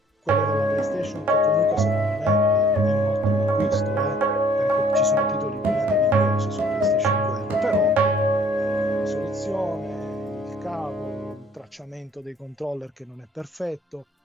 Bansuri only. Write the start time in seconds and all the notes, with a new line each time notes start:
0.29 C#5
0.36 B4
0.42 C#5
1.27 D#5
1.71 F#5
1.77 E5
2.18 E5
2.26 D#5
2.74 C#5
3.24 C#5
3.73 B4
4.21 C#5
4.28 B4
4.35 C#5
4.94 D#5
5.64 E5
5.90 D#5
6.12 C#5
6.58 E5
6.80 D#5
7.04 C#5
7.52 E5
7.72 D#5
7.95 C#5